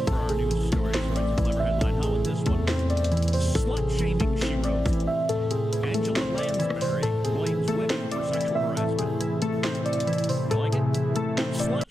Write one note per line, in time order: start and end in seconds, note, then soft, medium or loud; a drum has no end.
0.07 0.70 A1 loud
0.07 1.16 A2 medium
0.07 0.25 A4 loud
0.07 kick loud
0.07 closed hi-hat medium
0.29 1.38 C3 medium
0.29 0.70 G#4 medium
0.29 closed hi-hat medium
0.51 1.37 E3 medium
0.51 closed hi-hat medium
0.72 1.35 A1 loud
0.72 1.15 A3 medium
0.72 0.90 A4 medium
0.72 kick loud
0.72 closed hi-hat medium
0.94 2.03 C4 medium
0.94 1.12 C5 medium
0.94 snare loud
0.94 clap loud
0.94 closed hi-hat medium
1.16 2.25 A3 medium
1.16 1.57 D5 medium
1.16 closed hi-hat medium
1.38 1.79 A1 loud
1.38 2.23 E3 loud
1.38 kick loud
1.38 closed hi-hat medium
1.45 closed hi-hat medium
1.52 closed hi-hat soft
1.59 2.02 C3 medium
1.59 1.77 E5 medium
1.81 2.23 A1 loud
1.81 2.90 A2 medium
1.81 1.99 A4 medium
1.81 kick loud
1.81 closed hi-hat medium
2.03 3.12 C3 medium
2.03 2.44 G#4 medium
2.03 closed hi-hat medium
2.25 3.10 E3 medium
2.25 closed hi-hat medium
2.46 3.51 E2 loud
2.46 2.89 A3 loud
2.46 2.64 A4 medium
2.46 kick loud
2.46 closed hi-hat medium
2.68 3.55 C4 medium
2.68 2.86 C5 medium
2.68 snare loud
2.68 clap loud
2.68 closed hi-hat medium
2.79 closed hi-hat soft
2.90 3.55 A3 medium
2.90 3.31 D5 medium
2.90 closed hi-hat soft
2.97 closed hi-hat medium
3.04 closed hi-hat medium
3.12 3.55 E3 loud
3.12 closed hi-hat soft
3.17 closed hi-hat medium
3.22 closed hi-hat medium
3.28 closed hi-hat medium
3.33 3.55 C3 medium
3.33 3.51 C5 medium
3.33 open hi-hat medium
3.55 4.18 A1 loud
3.55 4.64 A2 medium
3.55 3.73 A4 loud
3.55 kick loud
3.55 closed hi-hat medium
3.77 4.86 C3 medium
3.77 4.18 G#4 medium
3.77 closed hi-hat medium
3.99 4.84 E3 medium
3.99 closed hi-hat medium
4.20 4.83 A1 loud
4.20 4.63 A3 loud
4.20 4.38 A4 medium
4.20 kick loud
4.20 closed hi-hat medium
4.42 5.51 C4 medium
4.42 4.60 C5 medium
4.42 snare loud
4.42 clap loud
4.42 closed hi-hat medium
4.64 5.73 A3 medium
4.64 5.05 D5 medium
4.64 closed hi-hat medium
4.85 5.06 A1 loud
4.85 5.71 E3 loud
4.85 kick loud
4.85 closed hi-hat medium
4.93 closed hi-hat medium
5.00 closed hi-hat soft
5.07 5.50 C3 medium
5.07 5.25 E5 medium
5.29 6.38 A2 medium
5.29 5.47 A4 loud
5.29 closed hi-hat medium
5.51 6.59 C3 medium
5.51 5.92 G#4 medium
5.51 closed hi-hat medium
5.72 6.58 E3 medium
5.72 closed hi-hat medium
5.83 cross-stick medium
5.94 6.36 A3 medium
5.94 6.12 A4 medium
5.94 closed hi-hat medium
6.05 closed hi-hat medium
6.16 7.03 C4 medium
6.16 6.34 C5 loud
6.16 snare loud
6.16 clap loud
6.16 closed hi-hat medium
6.37 7.03 A3 medium
6.37 6.79 D5 medium
6.37 closed hi-hat medium
6.43 closed hi-hat medium
6.49 closed hi-hat medium
6.54 closed hi-hat medium
6.59 7.03 E3 loud
6.59 closed hi-hat medium
6.70 cross-stick medium
6.81 7.03 C3 medium
6.81 6.99 C5 medium
6.81 open hi-hat medium
7.03 8.12 A2 medium
7.03 11.84 C3 medium
7.03 11.84 E3 medium
7.03 11.84 A3 medium
7.03 11.84 E4 medium
7.03 7.20 A4 loud
7.03 closed hi-hat medium
7.24 8.33 C3 medium
7.24 7.65 G#4 medium
7.24 closed hi-hat medium
7.46 8.32 E3 medium
7.46 closed hi-hat medium
7.68 8.10 A3 medium
7.68 7.86 A4 medium
7.68 closed hi-hat medium
7.90 8.98 C4 medium
7.90 8.07 C5 medium
7.90 snare loud
7.90 clap loud
7.90 closed hi-hat medium
8.11 9.20 A3 medium
8.11 8.52 D5 medium
8.11 closed hi-hat medium
8.33 9.19 E3 loud
8.33 closed hi-hat medium
8.41 closed hi-hat medium
8.48 closed hi-hat soft
8.55 8.97 C3 medium
8.55 8.73 E5 medium
8.77 9.86 A2 medium
8.77 8.95 A4 medium
8.77 closed hi-hat medium
8.99 10.07 C3 medium
8.99 9.39 G#4 medium
8.99 closed hi-hat medium
9.21 10.06 E3 medium
9.21 closed hi-hat medium
9.42 9.84 A3 loud
9.42 9.60 A4 medium
9.42 closed hi-hat medium
9.64 10.51 C4 medium
9.64 9.81 C5 medium
9.64 snare loud
9.64 clap loud
9.64 closed hi-hat medium
9.75 closed hi-hat soft
9.85 10.51 A3 medium
9.85 10.26 D5 medium
9.85 closed hi-hat soft
9.93 closed hi-hat medium
10.00 closed hi-hat medium
10.07 10.51 E3 loud
10.07 closed hi-hat soft
10.13 closed hi-hat medium
10.18 closed hi-hat medium
10.24 closed hi-hat medium
10.29 10.51 C3 medium
10.29 10.47 C5 medium
10.29 open hi-hat medium
10.51 11.60 A2 medium
10.51 10.68 A4 loud
10.51 closed hi-hat medium
10.72 11.81 C3 medium
10.72 11.13 G#4 medium
10.72 closed hi-hat medium
10.94 11.80 E3 medium
10.94 closed hi-hat medium
11.16 11.58 A3 loud
11.16 11.34 A4 medium
11.16 closed hi-hat medium
11.37 11.84 C4 medium
11.37 11.55 C5 medium
11.37 snare loud
11.37 clap loud
11.37 closed hi-hat medium
11.59 11.84 A3 medium
11.59 11.84 D5 medium
11.59 closed hi-hat medium